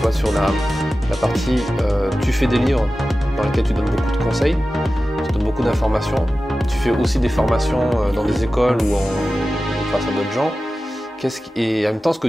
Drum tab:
CC |----------------|----------------|----------------|----------------|
HH |xxoxxooxxxoxxxox|xx-xxx-xxx-xxx-x|xx-xxx-xxx-xxx-x|xx-xxx-xxx-xxx-x|
SD |----o----o--o---|----------------|----------------|----------------|
BD |o-o-o---o---o---|o---o---o---o---|o-o-o---o---o---|o---o---o---o---|

CC |----------------|x---------------|----------------|
HH |xx-xxx-xxx-xxx-x|----------------|----------------|
SD |----------------|----------------|----------------|
BD |o-o-o---o---o---|o---------------|----------------|